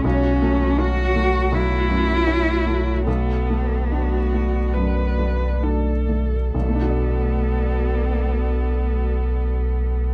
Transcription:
<<
  \new Staff \with { instrumentName = "Viola" } { \time 4/4 \key b \minor \tempo 4 = 70 fis'4 fis'4 fis'2 | a'4 fis'4 b'4 a'4 | a'1 | }
  \new Staff \with { instrumentName = "Ambient pad" } { \time 4/4 \key b \minor << { cis''1 | d''1 | d''1 | } \\ { <a fis'>1~ | <a fis'>1 | <a fis'>1 | } >> }
  \new Staff \with { instrumentName = "Cello" } { \time 4/4 \key b \minor cis'4 fis'4 e'2 | b2. r4 | b1 | }
  \new Staff \with { instrumentName = "Felt piano" } { \time 4/4 \key b \minor b,,8 a8 cis'8 a8 b,,8 fis,8 cis'8 a8 | b,,8 a8 d'8 a8 fis,8 a8 d'8 a8 | <b,, b, a d' fis' d''>1 | }
  \new Staff \with { instrumentName = "Sub bass" } { \clef bass \time 4/4 \key b \minor b,,1~ | b,,1 | b,,1 | }
>>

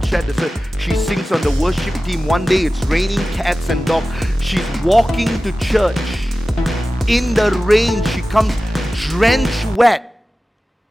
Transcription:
<<
  \new Staff \with { instrumentName = "Synth stab" } { \time 4/4 \key e \minor \tempo 4 = 172 r2 r8 <a e' a'>16 r4 r16 | r2 r8 <e b e'>16 r4 r16 | r2 r8 <e b e'>16 r4 r16 | r2 r8 <e b e'>16 r4 r16 |
r2 r8. <e b e'>16 r4 | r2 r8 <a e' a'>16 r4 r16 | r2 r8 <a e' a'>16 r4 r16 | }
  \new Staff \with { instrumentName = "Detuned saw bass" } { \clef bass \time 4/4 \key e \minor a,,4 r4 g,,4 r4 | e,,1 | e,,1 | e,,1 |
b,,4. e,,4. b,,4 | a,,1 | a,,1 | }
  \new DrumStaff \with { instrumentName = "Drums" } \drummode { \time 4/4 <hh bd>16 sn16 hh16 hh16 <hh sn>16 hh16 <hh bd>16 hh16 hh8 <hh bd>8 <hh sn>16 sn16 hho16 sn16 | <cymc hh bd cymr>8 hh16 hh16 <hh cymr sn>16 hh16 <hh sn>16 hh16 <hh cymr>8 <hh bd>8 <hh cymr sn>16 <bd sn>16 hho8 | <hh bd cymr>16 sn16 hh16 hh16 <hh cymr sn>16 hh16 <hh bd>16 hh16 <hh cymr>8 <hh bd>8 <hh cymr sn>8 hho8 | <hh bd cymr>8 hh16 hh16 <hh cymr sn>16 hh16 <hh sn>16 hh16 <hh cymr>8 <hh bd>8 <hh cymr sn>16 <bd sn>16 hho8 |
<hh bd cymr>16 sn16 hh16 hh16 <hh cymr sn>16 hh16 <hh bd>16 hh16 <hh cymr>8 <hh bd>8 <hh cymr sn>8 hho8 | <hh bd cymr>8 hh16 hh16 <hh cymr sn>16 hh16 <hh sn>16 hh16 <hh cymr>8 <hh bd>8 <hh cymr sn>16 <bd sn>16 hho8 | <hh bd cymr>16 sn16 hh16 hh16 <hh cymr sn>16 hh16 <hh bd>16 hh16 <hh cymr>8 <hh bd>8 <hh cymr sn>8 hho8 | }
>>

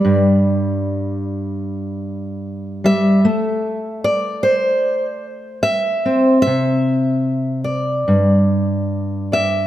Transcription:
\new Staff \with { instrumentName = "Steel-string acoustic guitar" } { \time 4/4 \key a \dorian \tempo 4 = 75 << { <b' d''>4. r2 e''8~ | e''4 d''8 c''4. e''4 | e''4. d''2 <d'' e''>8 | } \\ { <g, g>2.~ <g, g>8 g8 | a2.~ a8 c'8 | c2 g,2 | } >> }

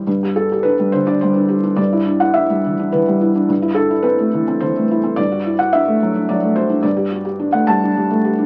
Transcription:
\new Staff \with { instrumentName = "Felt piano" } { \time 3/4 \key g \major \tempo 4 = 107 << { r8 a'8 b'8 c''16 d''16 c''4 | d''8. fis''16 e''4 b'4 | r8 a'8 b'4 c''4 | d''8. fis''16 e''4 d''8 c''8 |
d''4~ d''16 fis''16 a''4. | } \\ { g,16 g'16 fis'16 g'16 d'16 g16 d16 d'16 g16 d'16 g'16 d'16 | g,16 e'16 d'16 e'16 d'16 g16 e16 d'16 e16 g16 e'16 d'16 | g,16 e'16 d'16 e'16 c'16 a16 e16 c'16 e16 a16 e'16 c'16 | g,16 fis'16 e'16 fis'16 d'16 a16 fis16 d'16 fis16 a16 fis'16 d'16 |
g,16 g'16 fis'16 g'16 d'16 a16 g16 d'16 g16 a16 g'16 d'16 | } >> }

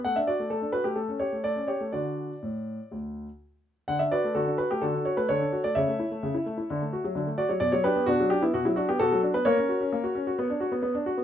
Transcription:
<<
  \new Staff \with { instrumentName = "Grand piano" } { \time 4/4 \key d \major \tempo 4 = 130 fis''16 e''16 d''8 a'8 b'16 g'16 a'8 cis''8 d''8 cis''8 | d''2.~ d''8 r8 | fis''16 e''16 <b' d''>8 <fis' a'>8 b'16 g'16 <fis' a'>8 cis''16 b'16 <a' cis''>8. d''16 | <cis'' e''>2.~ <cis'' e''>8 d''16 cis''16 |
d''16 cis''16 <g' b'>8 <d' fis'>8 g'16 e'16 fis'16 e'16 fis'16 g'16 <fis' a'>8. b'16 | <ais' cis''>2.~ <ais' cis''>8 r8 | }
  \new Staff \with { instrumentName = "Grand piano" } { \time 4/4 \key d \major a16 d'16 fis'16 a16 a16 d'16 fis'16 a16 a16 cis'16 g'16 a16 a16 cis'16 g'16 a16 | <d d' fis'>4 a,4 d,4 r4 | d16 d'16 fis'16 a16 d16 d'16 fis'16 a16 d16 d'16 fis'16 a16 d16 d'16 fis'16 a16 | cis16 a16 e'16 a16 cis16 e'16 a16 e'16 d16 a16 fis'16 fis16 d16 a16 fis'16 fis16 |
b,16 fis16 d'16 b16 b,16 fis16 d'16 b16 b,16 fis16 d'16 b16 b,16 fis16 d'16 b16 | ais16 cis'16 fis'16 cis'16 ais16 fis'16 cis'16 fis'16 b16 d'16 fis'16 b16 b16 d'16 fis'16 b16 | }
>>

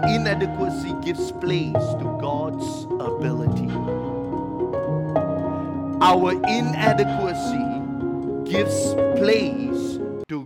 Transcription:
\new Staff \with { instrumentName = "Felt piano" } { \time 4/4 \key ees \minor \tempo 4 = 70 << { f''2 ees''4. bes'8 | r8 b'4 des''8 dis''4. fis''8 | f''2 des''8 des''4. | } \\ { \tuplet 3/2 { <ees, ees>8 ees'8 des'8 ees'8 ges'8 ees8 bes,8 ees'8 des'8 ees'8 ges'8 ees8 } | \tuplet 3/2 { b,,8 dis'8 des'8 dis'8 fis'8 dis8 fis,8 dis'8 des'8 dis'8 fis'8 dis8 } | \tuplet 3/2 { des,8 des'8 ces'8 des'8 f'8 aes8 aes,8 des'8 ces'8 des'8 f'8 aes8 } | } >> }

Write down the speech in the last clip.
inadequacy gives place to God's ability. Our inadequacy gives place to